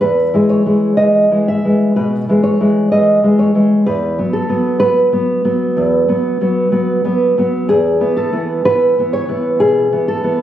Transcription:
0.01 0.34 E2 medium
0.01 0.49 B4 medium
0.34 0.65 E3 soft
0.34 0.65 G#3 soft
0.49 0.97 C#5 medium
0.66 0.96 E3 soft
0.66 0.97 G#3 soft
0.97 1.30 E3 soft
0.97 1.31 G#3 soft
0.97 1.45 D#5 medium
1.31 1.63 E3 soft
1.31 1.64 G#3 soft
1.48 1.95 E5 medium
1.64 1.96 E3 soft
1.64 2.29 G#3 soft
1.96 2.28 B2 soft
1.96 2.43 B4 medium
2.29 2.59 E3 soft
2.29 2.60 G#3 soft
2.43 2.90 C#5 medium
2.61 2.91 E3 soft
2.61 2.91 G#3 soft
2.92 3.22 E3 soft
2.92 3.23 G#3 soft
2.92 3.38 D#5 medium
3.23 3.54 E3 soft
3.23 3.54 G#3 soft
3.39 3.86 C#5 medium
3.55 3.85 E3 soft
3.55 3.85 G#3 soft
3.86 4.19 E2 medium
3.86 4.33 B4 medium
4.19 4.48 F#3 soft
4.19 4.48 B3 soft
4.33 4.81 A4 medium
4.49 4.80 F#3 soft
4.49 4.80 B3 soft
4.80 5.11 F#3 soft
4.80 5.12 B3 soft
4.80 7.65 B4 medium
5.12 5.44 F#3 soft
5.12 5.44 B3 soft
5.45 6.07 F#3 soft
5.45 6.08 B3 soft
5.77 6.09 E2 medium
6.08 6.40 F#3 soft
6.08 6.40 B3 soft
6.41 6.71 F#3 soft
6.41 6.71 B3 soft
6.72 7.04 F#3 soft
6.72 7.04 B3 soft
7.05 7.37 F#3 soft
7.05 7.38 B3 medium
7.38 7.67 F#3 soft
7.38 7.68 B3 soft
7.69 8.02 E2 medium
7.69 8.16 G#4 medium
8.00 8.32 E3 soft
8.00 8.32 B3 medium
8.17 8.64 A4 medium
8.33 8.64 E3 soft
8.33 8.65 B3 soft
8.65 8.97 E3 soft
8.65 8.98 B3 medium
8.65 9.12 B4 medium
8.99 9.28 E3 soft
8.99 9.28 B3 medium
9.13 9.60 C#5 medium
9.29 9.91 E3 soft
9.29 9.91 B3 medium
9.60 9.92 B2 medium
9.60 10.07 G#4 medium
9.92 10.22 E3 soft
9.92 10.23 B3 medium
10.08 10.42 A4 medium
10.24 10.42 E3 soft
10.24 10.42 B3 medium

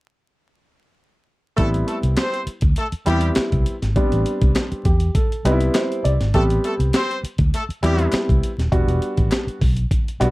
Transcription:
1.57 1.81 A1 loud
1.57 2.47 G3 medium
1.57 1.67 A3 loud
1.57 2.47 B3 medium
1.57 2.47 C4 medium
1.57 2.47 E4 medium
1.57 1.67 A4 loud
1.57 kick medium
1.57 closed hi-hat medium
1.74 closed hi-hat medium
1.87 1.97 A3 medium
1.87 1.97 A4 medium
1.87 closed hi-hat medium
2.03 2.14 C2 medium
2.03 closed hi-hat medium
2.17 2.41 C4 medium
2.17 2.41 C5 loud
2.17 snare loud
2.17 clap medium
2.17 closed hi-hat medium
2.34 closed hi-hat soft
2.47 muted fingered electric bass stroke soft
2.47 closed hi-hat medium
2.61 2.73 D2 medium
2.61 kick medium
2.61 closed hi-hat medium
2.76 2.86 A3 medium
2.76 2.86 A4 medium
2.76 closed hi-hat medium
2.92 muted fingered electric bass stroke soft
2.92 closed hi-hat soft
3.06 3.30 E2 medium
3.06 3.73 G3 medium
3.06 3.30 G3 loud
3.06 3.73 B3 medium
3.06 3.73 C4 medium
3.06 3.73 E4 medium
3.06 3.30 G4 loud
3.06 clap medium
3.06 closed hi-hat medium
3.21 closed hi-hat medium
3.35 muted fingered electric bass stroke medium
3.35 snare loud
3.35 clap medium
3.35 closed hi-hat medium
3.52 3.63 C2 medium
3.52 kick medium
3.52 closed hi-hat soft
3.66 closed hi-hat medium
3.82 3.93 G#1 medium
3.82 snare soft
3.82 closed hi-hat medium
3.96 4.84 G3 medium
3.96 4.85 B3 medium
3.96 4.85 C4 medium
3.96 4.85 D4 medium
3.96 kick loud
3.96 closed hi-hat medium
4.12 4.23 A1 loud
4.12 closed hi-hat medium
4.26 closed hi-hat medium
4.41 4.52 C2 medium
4.41 kick loud
4.41 closed hi-hat medium
4.55 snare loud
4.55 clap medium
4.55 closed hi-hat medium
4.72 muted fingered electric bass stroke medium
4.72 closed hi-hat soft
4.85 5.08 E2 loud
4.85 5.13 G4 medium
4.85 kick loud
4.85 closed hi-hat medium
5.00 closed hi-hat medium
5.15 5.43 A4 medium
5.15 kick loud
5.15 closed hi-hat medium
5.32 closed hi-hat soft
5.45 5.68 C2 medium
5.45 6.12 G3 medium
5.45 6.12 B3 medium
5.45 6.12 C4 medium
5.45 5.52 D#4 medium
5.45 5.73 B4 medium
5.45 clap medium
5.45 closed hi-hat medium
5.52 6.15 E4 loud
5.61 closed hi-hat medium
5.74 6.02 C5 medium
5.74 snare loud
5.74 clap loud
5.74 closed hi-hat medium
5.92 closed hi-hat soft
6.04 6.17 C2 loud
6.04 6.32 D5 medium
6.04 closed hi-hat medium
6.20 6.31 G#1 medium
6.20 snare soft
6.20 closed hi-hat medium
6.34 6.57 A1 loud
6.34 7.23 G3 medium
6.34 6.44 A3 loud
6.34 7.23 B3 medium
6.34 7.23 C4 medium
6.34 7.23 G4 loud
6.34 6.44 A4 loud
6.34 kick loud
6.34 closed hi-hat medium
6.50 closed hi-hat medium
6.64 6.74 A3 medium
6.64 6.73 A4 medium
6.64 closed hi-hat medium
6.79 6.90 C2 medium
6.79 closed hi-hat medium
6.93 7.18 C4 loud
6.93 7.17 C5 loud
6.93 snare loud
6.93 clap medium
6.93 closed hi-hat medium
7.11 closed hi-hat soft
7.23 muted fingered electric bass stroke soft
7.23 closed hi-hat medium
7.38 7.50 D2 medium
7.38 kick medium
7.38 closed hi-hat medium
7.53 7.62 A3 medium
7.53 7.63 A4 loud
7.53 closed hi-hat loud
7.69 muted fingered electric bass stroke soft
7.69 closed hi-hat soft
7.82 8.06 E2 medium
7.82 8.49 G3 medium
7.82 8.07 G3 medium
7.82 8.49 B3 medium
7.82 8.50 C4 medium
7.82 8.50 E4 loud
7.82 8.07 G4 loud
7.82 clap medium
7.82 closed hi-hat medium
7.99 closed hi-hat medium
8.12 muted fingered electric bass stroke soft
8.12 snare loud
8.12 clap medium
8.12 closed hi-hat medium
8.29 8.40 C2 medium
8.29 kick medium
8.29 closed hi-hat soft
8.43 closed hi-hat medium
8.58 8.69 D#1 medium
8.58 snare soft
8.58 closed hi-hat medium
8.72 8.84 E1 medium
8.72 9.60 G3 medium
8.72 9.61 B3 medium
8.72 9.60 D4 medium
8.72 9.61 F#4 loud
8.72 kick loud
8.72 closed hi-hat medium
8.87 8.98 E1 loud
8.87 closed hi-hat medium
9.02 closed hi-hat medium
9.17 9.28 A1 medium
9.17 kick medium
9.17 closed hi-hat medium
9.31 snare loud
9.31 clap medium
9.31 closed hi-hat medium
9.47 muted fingered electric bass stroke medium
9.47 closed hi-hat soft
9.61 9.84 B1 medium
9.61 kick medium
9.61 open hi-hat medium
9.77 closed hi-hat medium
9.91 kick medium
9.91 closed hi-hat medium
10.08 closed hi-hat soft
10.20 10.31 B1 medium
10.20 10.31 G3 medium
10.20 10.31 B3 medium
10.20 10.31 D4 medium
10.20 10.31 F#4 loud
10.20 clap medium
10.20 closed hi-hat medium

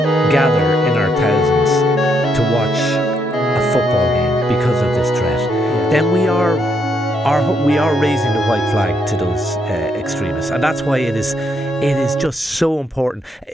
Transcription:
0.00 1.14 D#3 medium
0.00 0.33 D#4 medium
0.00 0.60 G#4 medium
0.05 1.16 B4 loud
0.32 0.61 B3 medium
0.58 0.88 D#4 medium
0.58 2.24 F#4 medium
0.87 1.14 B3 medium
1.14 3.02 C#3 medium
1.14 1.43 C#4 medium
1.14 1.96 A4 medium
1.41 1.71 A3 medium
1.69 1.97 C#4 medium
1.95 2.22 A3 medium
1.95 2.26 C#5 loud
2.23 2.52 C#4 medium
2.23 3.32 E4 medium
2.23 2.81 E5 loud
2.50 2.79 A3 medium
2.78 3.06 C#4 medium
2.78 3.14 C#5 medium
3.05 3.32 A3 medium
3.32 5.45 B2 medium
3.32 3.61 B3 medium
3.32 3.86 G#4 medium
3.32 4.44 D#5 medium
3.59 3.87 G#3 medium
3.85 4.14 B3 medium
3.85 4.43 F#4 medium
4.13 4.40 G#3 medium
4.40 4.69 B3 medium
4.40 4.96 G#4 medium
4.40 5.51 B4 medium
4.67 4.95 G#3 medium
4.94 5.23 B3 medium
4.94 5.50 D#4 medium
5.21 5.47 G#3 soft
5.47 7.71 A2 medium
5.47 5.75 E4 medium
5.47 6.04 F#4 medium
5.47 6.60 A4 medium
5.74 6.03 C#4 medium
6.01 6.30 E4 medium
6.01 6.38 E4 medium
6.29 6.56 C#4 soft
6.57 7.65 C#4 medium
6.57 6.85 E4 medium
6.57 7.16 F#5 medium
6.84 7.12 C#4 soft
7.11 7.40 E4 medium
7.11 7.71 E5 medium
7.39 7.67 C#4 soft
7.68 9.73 G#2 medium
7.68 8.27 D#4 medium
7.68 7.97 G#4 medium
7.68 8.86 G#5 medium
7.95 8.25 F#4 soft
8.24 8.86 E4 medium
8.24 8.56 G#4 soft
8.54 8.82 F#4 soft
8.83 9.45 F#4 medium
8.83 9.14 G#4 soft
8.83 8.95 D#5 medium
8.93 9.03 E5 medium
9.01 9.11 D#5 medium
9.10 9.44 F#4 soft
9.10 9.20 E5 medium
9.18 9.29 D#5 medium
9.27 9.37 E5 medium
9.35 9.45 D#5 medium
9.42 10.04 D#4 medium
9.42 9.74 G#4 soft
9.42 9.53 E5 medium
9.52 9.62 D#5 medium
9.61 9.71 E5 medium
9.70 10.02 F#4 soft
9.70 10.03 D#5 medium
10.02 12.26 C#3 medium
10.02 10.36 C#4 soft
10.02 11.12 E4 medium
10.02 12.26 C#5 medium
10.34 10.66 E4 soft
10.64 10.97 C#4 soft
10.95 11.25 E4 soft
11.25 12.26 C#4 medium
11.25 11.57 C#4 soft
11.56 11.89 E4 soft
11.87 12.18 C#4 soft
12.17 12.26 E4 soft

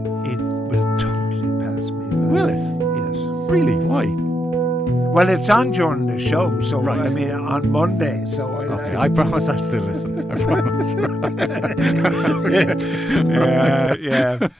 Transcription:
0.00 0.46 A2 medium
0.05 0.40 A4 medium
0.39 0.74 C#4 medium
0.74 1.02 A2 loud
0.74 1.43 A4 medium
1.09 1.91 A2 medium
1.43 1.78 C#4 medium
1.77 2.12 A4 medium
2.11 3.22 E3 medium
2.11 2.81 B3 medium
2.80 3.15 B4 medium
3.15 3.50 B3 medium
3.49 3.77 E3 medium
3.49 4.18 B4 medium
3.84 4.67 E3 medium
4.18 4.53 B3 medium
4.53 4.88 B4 medium
4.87 5.98 B2 medium
4.87 5.56 B3 medium
5.56 5.91 F#4 medium
5.91 6.26 B3 medium
6.26 6.53 A2 medium
6.26 6.95 A4 medium
6.60 7.43 A2 medium
6.94 7.29 C#4 medium
7.29 7.64 A4 medium
7.64 9.02 A2 medium
7.64 8.33 A3 medium
8.33 9.02 A4 medium
9.02 9.30 E3 medium
9.02 9.36 A3 medium
9.36 10.05 A4 medium
10.05 10.40 A3 medium
10.39 11.78 A2 medium
10.39 10.74 A4 medium
10.74 11.43 C#4 medium
11.43 11.78 A4 medium
11.78 12.06 E3 loud
11.78 12.12 C#4 medium
12.12 12.47 A4 medium
12.47 12.82 C#4 medium
12.82 13.16 A4 medium
13.15 13.87 E3 loud
13.15 13.85 B3 medium

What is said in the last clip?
It will totally pass me by. Will it? Yes. Really? Why? Well, it's on during the show, so Right. I mean on Monday. So I, Okay, I promise I'll still listen. I promise. yeah, yeah.